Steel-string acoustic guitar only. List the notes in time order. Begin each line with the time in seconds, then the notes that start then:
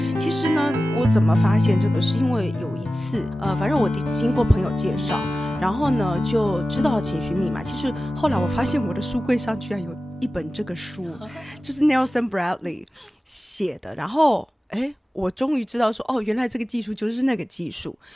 Already playing: A2 E3 C4 E4
0.15 G4
0.45 C4
0.74 E3
1.04 A2
1.35 E3
1.65 C4
1.94 E4
2.54 B2
2.85 C3
3.14 D2
3.45 D3
3.76 A3
4.06 D4
4.35 A3
4.65 F#4
4.94 G3
5.09 A3
5.24 D3
5.55 D2
5.85 D3
6.15 A3
6.45 D4
6.75 A3
7.06 F#4
7.36 A3
7.65 D3
7.95 D2
8.26 G2
8.30 D3
8.35 B3
8.41 D4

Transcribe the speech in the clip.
其实呢，我怎么发现这个，是因为有一次，呃，反正我经过朋友介绍，然后呢就知道情绪密码。其实后来我发现我的书柜上居然有。一本这个书 就是 Nelson Bradley 写的，然后哎，我终于知道说哦，原来这个技术就是那个技术。